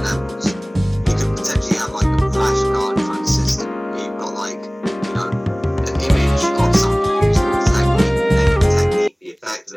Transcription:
Already playing: C2 G#3 A#3 C4 C#4 F4
0.12 closed hi-hat, muted conga, low conga
0.29 closed hi-hat
0.44 snare, high conga
0.62 closed hi-hat
0.75 G1, open hi-hat, high conga
0.93 closed hi-hat
1.05 G#1 G#3 A#3 C4 D#4 F#4, kick, closed hi-hat, muted conga
1.14 G4
1.23 closed hi-hat
1.38 closed hi-hat, muted conga
1.55 kick, closed hi-hat
1.71 snare, high conga
1.87 muted fingered electric bass stroke, closed hi-hat
2.01 C2 D#4, kick, closed hi-hat
2.19 G4, kick, closed hi-hat, low conga
2.32 G#3 A#3 C4 D#4 G4, closed hi-hat, muted conga
2.49 closed hi-hat
2.65 closed hi-hat
2.81 closed hi-hat
2.96 D#4, snare, high conga
3.13 snare, closed hi-hat
3.27 C2, open hi-hat, high conga
3.45 snare, closed hi-hat
3.58 G#3 A#3 C#4 D#4 F4
4.83 G3 A#3 C#4 D#4 F4, snare
5.02 snare
5.15 high tom
5.32 high tom
5.46 C4 F4, mid tom
5.64 C#4 G4, mid tom
5.78 F4 A#4, floor tom
5.95 C#4 G4, floor tom
6.08 C#2 G#3 C#4 D#4 E4 C#5, kick, crash, muted conga, shaker
6.18 F4
6.26 closed hi-hat, shaker
6.40 F4, closed hi-hat, muted conga
6.58 A#1 D#4 D#5, closed hi-hat, shaker
6.73 F4 G4 F5, snare, closed hi-hat, high conga, shaker
6.90 closed hi-hat, shaker
7.03 G#4 G#5, muted fingered electric bass stroke, closed hi-hat
7.21 G#1 G#4, closed hi-hat, low conga, shaker
7.34 G#3 C4 C#4 D#4 F4 G4 G5, kick, closed hi-hat, muted conga, shaker
7.53 muted fingered electric bass stroke, shaker
7.66 C2 F4 F5, kick, closed hi-hat, muted conga, low conga
7.83 closed hi-hat, shaker
7.95 A4 A#4, closed hi-hat, high conga, shaker
8.00 snare
8.17 shaker
8.30 C#2, open hi-hat, high conga, shaker
8.47 kick, snare, closed hi-hat, shaker
8.57 G4
8.61 F1 G#3 C4 D#4 F4 G#4 G5, kick, closed hi-hat, muted conga, shaker
8.78 closed hi-hat, shaker
8.92 closed hi-hat, muted conga

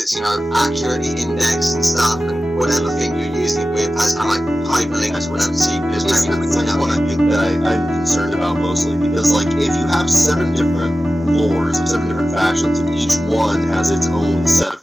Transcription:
0.14 E2 G#4
0.38 E4
0.60 D4
0.83 F#4
1.06 E4
1.29 G#4
1.52 F#4
1.75 E4
1.97 F#4
2.20 G#4
2.43 E4
2.66 D4
2.88 F#4
3.11 E4
3.33 G#4
3.56 F#4
3.79 E4
4.01 F#4
4.23 E2 E4
4.47 D4
4.69 E4
4.91 D4
5.14 D4
5.37 E4
5.60 F#4
5.82 E4
6.05 D4
6.27 E4
6.51 D4
6.74 E4
6.96 D4
7.19 D4
7.42 E4
7.65 F#4
7.88 E4
8.10 D4
8.31 E2 E4
8.55 D4
8.78 E4
9.01 D4
9.24 D4
9.46 E4
9.68 F#4
9.91 E4
10.14 D4
10.37 E4
10.60 D4
10.82 E4
11.04 D4
11.27 D4
11.50 E4
11.73 F#4
11.96 E4
12.19 D4
12.40 E2 E4
12.64 D4
12.86 E4
13.09 D4
13.31 D4
13.54 E4
13.77 F#4
14.00 E4
14.22 D4
14.45 E4

